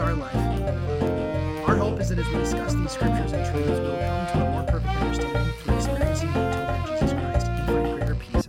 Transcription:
0.00 0.14 A#1 medium
0.00 0.18 D4 medium
0.00 cowbell medium
0.00 long guiro medium
0.20 0.35 C4 medium
0.34 0.61 A#1 medium
0.34 0.51 A#3 medium
0.34 0.57 D4 medium
0.34 0.57 F4 medium
0.34 0.57 G4 medium
0.34 cowbell medium
0.34 high conga medium
0.34 short guiro medium
0.50 0.68 G3 medium
0.50 short guiro medium
0.67 1.21 F1 medium
0.67 0.85 F3 medium
0.67 cowbell loud
0.67 long guiro medium
0.85 1.01 D3 medium
1.00 1.99 D#3 medium
1.00 1.24 C4 medium
1.00 1.24 F4 medium
1.00 1.25 A4 medium
1.00 cowbell medium
1.00 high conga medium
1.00 short guiro medium
1.16 high conga medium
1.16 short guiro medium
1.33 1.48 F1 medium
1.33 cowbell medium
1.33 long guiro medium
1.66 1.94 F1 medium
1.66 1.91 C4 medium
1.66 1.91 F4 medium
1.66 1.91 A4 medium
1.66 cowbell medium
1.66 high conga medium
1.66 low conga medium
1.66 low timbale medium
1.66 short guiro medium
1.83 short guiro medium
1.99 2.54 A#1 medium
1.99 cowbell loud
1.99 long guiro medium
2.18 2.34 A#4 medium
2.33 2.58 D4 medium
2.33 2.58 F4 medium
2.33 2.51 G4 medium
2.33 2.58 A#4 medium
2.33 cowbell medium
2.33 high conga medium
2.33 short guiro medium
2.50 2.67 F4 medium
2.50 high conga medium
2.50 short guiro medium
2.66 2.81 A#1 medium
2.66 2.84 D4 medium
2.66 cowbell medium
2.66 long guiro medium
2.85 3.01 C4 medium
3.00 3.28 A#1 medium
3.00 3.17 A#3 medium
3.00 3.24 D4 medium
3.00 3.25 F4 medium
3.00 3.25 A#4 medium
3.00 cowbell medium
3.00 high conga medium
3.00 low timbale medium
3.00 short guiro medium
3.17 3.35 G3 medium
3.17 short guiro medium
3.33 3.88 F1 medium
3.33 3.51 F3 medium
3.33 cowbell loud
3.33 long guiro medium
3.52 3.68 D3 loud
3.67 4.66 F3 loud
3.67 3.91 C4 medium
3.67 3.91 F4 medium
3.67 3.91 A4 medium
3.67 cowbell medium
3.67 high conga medium
3.67 short guiro medium
3.84 short guiro medium
4.00 4.14 F1 medium
4.00 cowbell medium
4.00 long guiro medium
4.34 4.61 F1 medium
4.34 4.58 C4 medium
4.34 4.58 F4 medium
4.34 4.58 G4 medium
4.34 4.66 F5 medium
4.34 cowbell medium
4.34 high conga medium
4.34 low conga medium
4.34 low timbale medium
4.34 short guiro medium
4.52 short guiro medium
4.68 5.22 A#1 medium
4.68 bombo low medium
4.68 bombo rim medium
4.68 cowbell loud
4.68 long guiro medium
4.84 5.01 G4 loud
5.01 5.25 D4 medium
5.01 5.25 F4 medium
5.01 5.17 A#4 loud
5.01 5.25 A#4 medium
5.01 bombo rim medium
5.01 cowbell medium
5.01 high conga medium
5.01 short guiro medium
5.18 5.34 A#4 medium
5.18 bombo rim medium
5.18 short guiro medium
5.34 5.48 A#1 medium
5.34 5.51 A#4 loud
5.34 bombo rim medium
5.34 cowbell medium
5.34 long guiro medium
5.68 5.95 A#1 medium
5.68 5.85 A#3 loud
5.68 5.91 D4 medium
5.68 5.92 F4 medium
5.68 5.92 C5 medium
5.68 bombo low medium
5.68 bombo rim medium
5.68 cowbell medium
5.68 high conga medium
5.68 low timbale medium
5.68 short guiro medium
5.85 6.02 C#4 medium
5.85 bombo rim medium
5.85 short guiro medium
6.01 6.55 F1 loud
6.01 6.18 D#4 loud
6.01 bombo low medium
6.01 bombo rim medium
6.01 cowbell loud
6.01 long guiro medium
6.19 6.83 F4 loud
6.34 6.58 C4 medium
6.34 6.58 F4 medium
6.34 6.58 A4 medium
6.34 bombo rim medium
6.34 cowbell medium
6.34 high conga medium
6.34 short guiro medium
6.51 bombo rim medium
6.51 short guiro medium
6.68 6.81 F1 medium
6.68 bombo rim medium
6.68 cowbell medium
6.68 long guiro medium
6.85 7.01 D#4 medium
7.01 7.28 F1 loud
7.01 7.25 C4 medium
7.01 7.17 C#4 medium
7.01 7.25 F4 medium
7.01 7.25 G4 medium
7.01 bombo low medium
7.01 bombo rim medium
7.01 cowbell medium
7.01 high conga medium
7.01 low conga medium
7.01 low timbale medium
7.01 short guiro medium
7.17 8.14 F4 medium
7.17 bombo rim medium
7.17 short guiro medium
7.34 7.88 A#1 medium
7.34 bombo low medium
7.34 bombo rim medium
7.34 cowbell loud
7.34 long guiro medium
7.68 7.91 D4 medium
7.68 7.91 F4 medium
7.68 7.91 A#4 loud
7.68 bombo rim medium
7.68 cowbell medium
7.68 high conga medium
7.68 short guiro medium
7.85 bombo rim medium
7.85 short guiro medium
8.01 8.14 A#1 medium
8.01 bombo rim medium
8.01 cowbell medium
8.01 long guiro medium
8.34 8.41 G1 medium
8.34 8.41 D4 medium
8.34 8.41 F4 medium
8.34 8.41 C5 medium
8.34 bombo low medium
8.34 bombo rim medium
8.34 cowbell medium
8.34 high conga medium
8.34 low timbale medium
8.34 short guiro medium

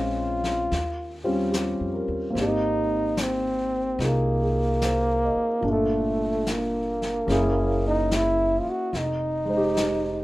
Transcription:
0.00 0.66 A#1 medium
0.00 0.67 G#3 medium
0.00 0.69 C4 soft
0.00 0.71 C#4 soft
0.00 0.73 F4 medium
0.00 1.23 F4 medium
0.44 snare soft
0.71 1.76 D#2 medium
0.71 brush sweep soft
0.71 snare soft
1.24 2.34 G3 medium
1.24 2.32 C4 soft
1.24 2.34 C#4 soft
1.24 2.34 F4 medium
1.52 2.16 G4 soft
1.52 snare soft
1.52 hi-hat pedal medium
1.80 2.05 F2 medium
1.94 2.51 A#4 soft
2.08 2.33 D#2 medium
2.30 5.61 A#3 soft
2.30 5.63 C4 soft
2.35 3.95 G#1 medium
2.35 3.98 D#4 soft
2.35 brush sweep soft
2.35 snare soft
2.40 3.23 D#4 loud
2.40 5.66 G4 medium
3.17 snare soft
3.17 hi-hat pedal medium
3.22 4.06 C4 medium
3.99 5.32 C2 medium
3.99 5.64 D#4 soft
3.99 5.64 F4 soft
3.99 brush sweep soft
3.99 snare soft
4.03 5.73 A#3 medium
4.03 4.40 G#4 soft
4.41 4.98 G#4 soft
4.82 5.47 C5 soft
4.82 snare soft
4.82 hi-hat pedal medium
5.25 5.81 D#5 soft
5.36 muted upright bass stroke soft
5.61 7.23 G1 medium
5.61 7.27 A#2 soft
5.61 7.28 D4 soft
5.61 brush sweep soft
5.68 6.54 A3 medium
5.68 7.30 F4 soft
5.72 7.32 A4 medium
6.47 snare soft
6.47 hi-hat pedal medium
6.52 7.86 A#3 medium
7.02 snare soft
7.27 8.61 F#1 medium
7.27 8.92 A#3 medium
7.27 8.93 C#4 medium
7.27 brush sweep soft
7.27 snare soft
7.31 8.94 E4 soft
7.31 8.95 G#4 medium
7.87 8.16 D#4 medium
8.11 8.62 E4 medium
8.11 snare soft
8.11 hi-hat pedal soft
8.60 8.71 F4 medium
8.66 8.99 F#4 medium
8.66 muted upright bass stroke soft
8.93 10.23 F1 medium
8.93 brush sweep soft
8.93 snare soft
8.98 10.23 D#4 medium
9.45 10.23 G#3 medium
9.49 10.23 D#4 medium
9.49 10.23 C5 medium
9.57 10.23 G4 medium
9.77 snare soft
9.77 hi-hat pedal medium

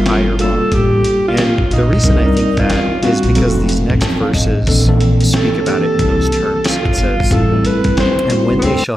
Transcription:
0.00 0.55 G1 loud
0.00 0.22 G3 medium
0.00 0.22 A#3 medium
0.00 0.23 D4 medium
0.00 0.23 F4 medium
0.00 0.43 F4 medium
0.00 0.23 A#4 medium
0.06 snare medium
0.06 closed hi-hat medium
0.38 1.39 G3 medium
0.38 1.40 A#3 medium
0.38 1.40 D4 medium
0.38 1.40 F4 medium
0.38 1.40 A4 medium
0.38 0.75 A4 loud
0.38 closed hi-hat medium
0.72 1.00 A1 medium
0.72 1.26 G4 loud
0.72 kick medium
0.72 closed hi-hat medium
1.04 closed hi-hat medium
1.28 1.69 F4 loud
1.37 snare loud
1.37 closed hi-hat medium
1.58 kick medium
1.71 2.04 A#1 medium
1.71 2.62 D#4 medium
1.71 closed hi-hat medium
1.93 kick medium
2.04 2.32 C2 loud
2.04 2.19 G3 medium
2.04 2.19 C4 medium
2.04 2.20 D4 medium
2.04 2.20 D#4 medium
2.04 2.20 A#4 medium
2.04 kick loud
2.04 closed hi-hat medium
2.25 2.86 G3 medium
2.25 2.87 C4 medium
2.25 2.87 D#4 medium
2.25 2.87 A#4 medium
2.25 2.87 D5 medium
2.37 closed hi-hat medium
2.57 3.03 F4 loud
2.57 kick loud
2.57 closed hi-hat medium
2.70 snare loud
2.70 closed hi-hat medium
3.02 3.35 G3 medium
3.02 3.34 C4 medium
3.02 3.36 D4 medium
3.02 3.35 D#4 medium
3.02 3.65 F#4 medium
3.02 3.36 F5 medium
3.02 snare soft
3.02 closed hi-hat medium
3.23 3.34 A#1 medium
3.23 closed hi-hat soft
3.35 3.82 F1 loud
3.35 4.43 F3 medium
3.35 4.42 F#3 medium
3.35 4.43 C4 medium
3.35 4.43 D#4 medium
3.35 4.43 A4 medium
3.35 closed hi-hat medium
3.69 closed hi-hat medium
3.90 4.00 A1 medium
3.90 kick medium
4.01 4.20 A5 medium
4.01 snare loud
4.01 closed hi-hat medium
4.22 4.33 F5 medium
4.34 4.62 A1 medium
4.34 4.65 D#5 medium
4.34 kick medium
4.34 closed hi-hat medium
4.67 5.24 A#1 loud
4.67 4.83 E3 medium
4.67 4.83 A#3 medium
4.67 4.83 C4 medium
4.67 4.83 D4 medium
4.67 4.84 A4 medium
4.67 kick loud
4.67 closed hi-hat medium
4.88 5.50 E3 medium
4.88 5.50 A#3 medium
4.88 5.50 C4 medium
4.88 5.50 D4 medium
4.88 5.50 A4 medium
5.01 closed hi-hat medium
5.20 closed hi-hat medium
5.33 6.69 A4 medium
5.33 snare loud
5.33 closed hi-hat medium
5.66 6.67 E3 medium
5.66 6.67 A#3 medium
5.66 6.67 C4 medium
5.66 6.67 D4 medium
5.66 6.68 G4 medium
5.66 closed hi-hat medium
5.99 6.28 C2 medium
5.99 kick medium
5.99 closed hi-hat medium
6.32 closed hi-hat medium
6.64 7.34 F4 medium
6.64 snare loud
6.64 closed hi-hat medium
6.85 kick medium
6.98 7.26 G1 medium
6.98 closed hi-hat medium
7.20 kick medium
7.30 7.59 A1 loud
7.30 7.46 G3 medium
7.30 7.47 A3 medium
7.30 7.47 C4 medium
7.30 7.47 E4 medium
7.30 7.47 A4 medium
7.30 7.68 A4 loud
7.30 kick loud
7.30 closed hi-hat medium
7.52 8.14 G3 medium
7.52 8.14 A3 medium
7.52 8.14 C4 medium
7.52 8.14 E4 medium
7.52 8.14 A4 medium
7.65 7.98 B4 loud
7.65 closed hi-hat medium
7.84 kick medium
7.84 closed hi-hat medium
7.97 8.60 C5 loud
7.97 snare loud
7.97 closed hi-hat medium
8.30 8.63 G3 medium
8.30 8.62 A3 medium
8.30 8.62 C4 medium
8.30 8.63 E4 medium
8.30 8.63 F#4 medium
8.30 closed hi-hat medium
8.50 8.61 G1 medium
8.59 8.84 D2 medium
8.59 8.84 F#3 medium
8.59 8.84 A3 medium
8.59 8.64 B3 medium
8.59 8.84 C4 medium
8.59 closed hi-hat medium
8.63 8.84 C4 medium
8.63 8.84 D4 medium
8.63 8.84 A4 medium

